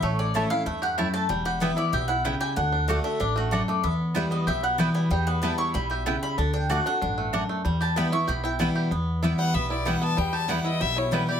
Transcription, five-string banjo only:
X:1
M:4/4
L:1/8
Q:1/4=189
K:Edor
V:1 name="Five-string banjo"
A, C A, E A, G E A, | G, G B, E G E G, G | D D A, D D A, D A, | B,2 G, B, G G, B, G, |
G, B, G, E G, G E G, | D D A, D D A, D A, | G, G B, E G E G, G | B,2 E G, B, E G, B, |
G, G G, E G, E G, G |]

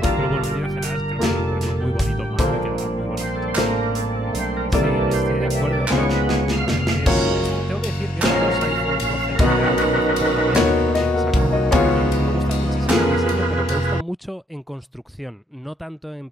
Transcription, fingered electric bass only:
X:1
M:6/8
L:1/8
Q:3/8=51
K:Gdor
V:1 name="Fingered electric bass" clef=bass
G,,,3 F,,,2 A,,, | B,,,3 A,,,2 =B,,, | C,,3 _D,,2 F,,, | [K:F#] F,,,3 A,,,2 A,,, |
B,,,3 D,,2 ^B,,, | C,,3 E,,2 E,,, |]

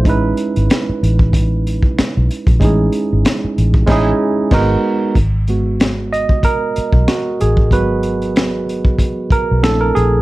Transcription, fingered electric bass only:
X:1
M:4/4
L:1/16
Q:"Swing 16ths" 1/4=94
K:G#phr
V:1 name="Fingered electric bass" clef=bass
A,,,2 z G,,, z2 A,,,4- A,,, z2 B,,, z ^A,,, | A,,,2 z G,,, z2 A,,,2 A,,,2 z2 G,,,2 z2 | G,,,6- G,,, z4 B,,, z2 A,,,2 | G,,,6- G,,, z4 B,,, ^A,,,2 A,,,2 |]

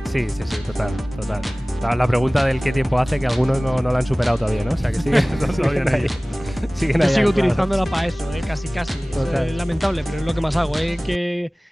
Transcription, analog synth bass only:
X:1
M:4/4
L:1/16
Q:"Swing 16ths" 1/4=129
K:Gm
V:1 name="Analog synth bass" clef=bass
z2 G,,, D,,2 z G,,, G,,,2 z G,,,2 z2 G,,,2 | z2 G,,, D,,2 z G,,, G,,,2 z G,,,2 z2 G,,,2 | z2 G,,, D,,2 z G,,, G,,,2 z G,,,2 z2 G,,,2 | z2 G,,, D,,2 z G,,, G,,,2 z G,,,2 z2 G,,,2 |
z2 G,,, D,,2 z G,,, G,,,2 z G,,,2 z2 G,,,2 | z2 G,,, D,,2 z G,,, G,,,2 z G,,,2 z2 G,,,2 |]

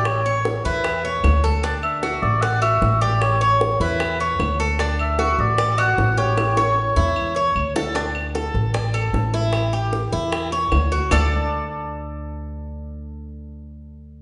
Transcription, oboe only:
X:1
M:4/4
L:1/8
Q:1/4=152
K:D
V:1 name="Oboe"
c2 z B3 z2 | z e2 d f e2 d | c2 z B3 z2 | z e2 d2 f2 c- |
c6- c z | z8 | z8 | z8 |
z8 |]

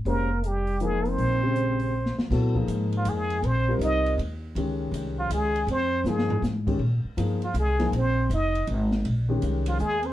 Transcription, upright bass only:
X:1
M:3/4
L:1/8
Q:"Swing" 1/4=160
K:Bbdor
V:1 name="Upright bass" clef=bass
F,,,6 | B,,,4- B,,, z | B,,2 A,,2 F,,2 | B,,,2 C,,2 E,,2 |
D,,2 C,,2 D,,2 | F,,2 G,,2 A,,2 | B,, z G,,2 C,,2 | B,,,2 F,,,2 A,,,2 |
B,,,2 C,,2 E,,2 |]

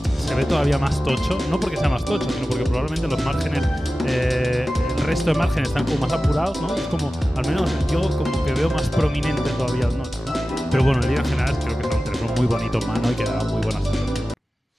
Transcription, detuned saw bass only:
X:1
M:4/4
L:1/16
Q:"Swing 16ths" 1/4=134
K:Ddor
V:1 name="Detuned saw bass" clef=bass
D,,3 D,,3 D,,3 z D,,3 A,,,3 | A,,,3 A,,,3 A,,,3 z A,,,3 E,,3 | D,,3 D,,3 D,,3 z D,,3 A,,,3 | A,,,3 A,,,3 A,,,3 z A,,,3 E,,3 |
D,,3 D,,3 D,,3 z D,,3 A,,,3 | A,,,3 A,,,3 A,,,3 z A,,,3 E,,3 | D,,3 D,,3 D,,3 z D,,3 A,,,3 | A,,,3 A,,,3 A,,,4 G,,,3 A,,,3 |]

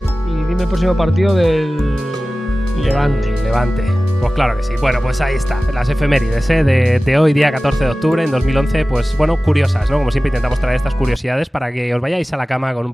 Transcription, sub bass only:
X:1
M:4/4
L:1/8
Q:"Swing 16ths" 1/4=86
K:A
V:1 name="Sub bass" clef=bass
F,,,3 F,, z A,,, z F,,, | F,,,3 F,, F,,,2 F,,,2 | F,,,3 F,, z2 E,,, z | F,,,3 F,, F,,,2 F,,,2 |]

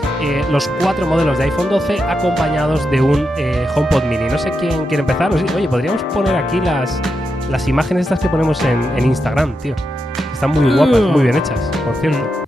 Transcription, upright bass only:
X:1
M:4/4
L:1/16
Q:"Swing 16ths" 1/4=77
K:Bb
V:1 name="Upright bass" clef=bass
B,,,2 z C,,4- C,, z2 B,,,2 B,,,2 D,,2 | E,,6- E,, z4 D,,2 z3 | B,,,2 z C,,4- C,, z2 B,,,2 B,,,2 D,,2 | E,,6- E,, z4 D,,2 z3 |]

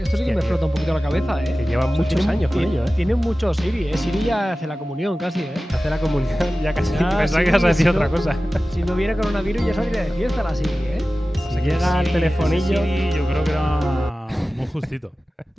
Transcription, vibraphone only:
X:1
M:4/4
L:1/16
Q:"Swing 16ths" 1/4=85
K:Fm
V:1 name="Vibraphone"
d4 e3 e3 e3 z3 | z6 f8- f z | e4 f3 f3 f3 z3 | z6 c8- c z |
f4 f3 f3 f3 z3 |]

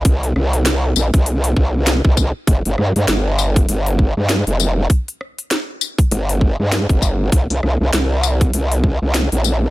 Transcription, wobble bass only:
X:1
M:4/4
L:1/16
Q:"Swing 16ths" 1/4=99
K:Bb
V:1 name="Wobble bass" clef=bass
C,,2 C,,4 B,,, C,,3 C,,3 C,,2 z | G,,, G,,, G,, G,, G,,,4 G,,,3 G,,2 F,,,3 | z8 G,,,3 G,,2 G,,,3 | C,, C,, C,, C,, C,,4 C,,3 C,,2 B,,,3 |]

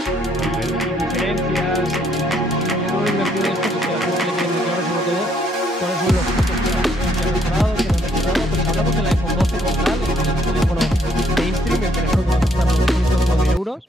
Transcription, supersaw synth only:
X:1
M:4/4
L:1/16
Q:"Swing 16ths" 1/4=159
K:Ebm
V:1 name="Supersaw synth"
[E,B,FGda]8- [E,B,FGda]2 [E,B,FGda]6 | [E,B,FGda]8- [E,B,FGda]2 [E,B,FGda]6 | [E,B,FGda]8- [E,B,FGda]2 [E,B,FGda]6 | [E,B,FGda]8- [E,B,FGda]2 [E,B,FGda]6 |
[B,FG]8- [B,FG]2 [E,B,FGda]6 | [E,B,FGa]8- [E,B,FGa]2 [E,B,FGda]6 | E,8- E,2 [E,B,FGda]6 | [E,B,FGda]8- [E,B,FGda]2 z [E,B,FGdd']4- [E,B,FGdd'] |
[=B,^Fd^d^a]8- [B,F_d^da]2 [B,F_d^da]6 |]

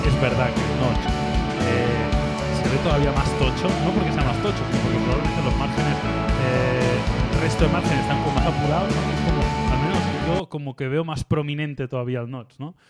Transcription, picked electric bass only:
X:1
M:4/4
L:1/8
Q:1/4=115
K:Dlyd
V:1 name="Picked electric bass" clef=bass
D,, D,, D,,2 D,,2 F,, D,, | D,, D,, D,, D,, D,, B,, D,, D,, | A,,, A,,, A,,,2 A,,,2 D,, A,,, | A,,, A,,, A,,, A,,, A,,, F,, A,,, A,,, |
D,, D,, D,,2 D,,2 F,, D,, |]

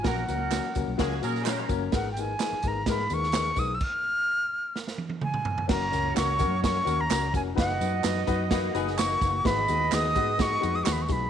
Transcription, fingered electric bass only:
X:1
M:4/4
L:1/16
Q:1/4=128
K:F#
V:1 name="Fingered electric bass" clef=bass
A,,,2 C,,3 z C,, B,,, C,,2 A,,4 F,,,2 | G,,,4 z2 G,,,2 G,,2 D,,4 B,,,2 | z16 | F,,,2 C,,2 C,,2 F,,4 D,,2 C,,2 E,,,2 |
F,,,2 F,,2 F,,2 F,,4 F,,,4 F,,,2 | G,,,2 D,,2 D,,2 G,,4 E,,2 D,,2 B,,,2 |]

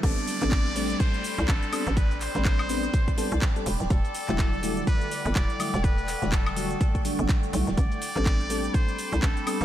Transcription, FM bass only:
X:1
M:4/4
L:1/16
Q:"Swing 16ths" 1/4=124
K:Ador
V:1 name="FM bass" clef=bass
A,,, z2 A,,,4- A,,, z3 C,, A,,, z2 A,,,- | A,,,3 A,,,4- A,,, z3 C,, z2 E,,, D,,, | E,,, z2 E,,,4- E,,, z3 G,,, E,,, z2 E,,,- | E,,,3 E,,,4- E,,, z3 G,,, z2 B,,, D,,, |
A,,, z2 A,,,4- A,,, z3 C,, A,,, z2 A,,, |]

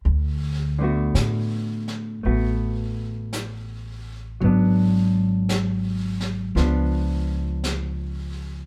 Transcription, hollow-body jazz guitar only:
X:1
M:4/4
L:1/8
Q:"Swing" 1/4=55
K:D
V:1 name="Hollow-body jazz guitar"
z [D,A,B,F]3 [A,B,F]4 | [F,B,D]4 [^E,B,D]4 |]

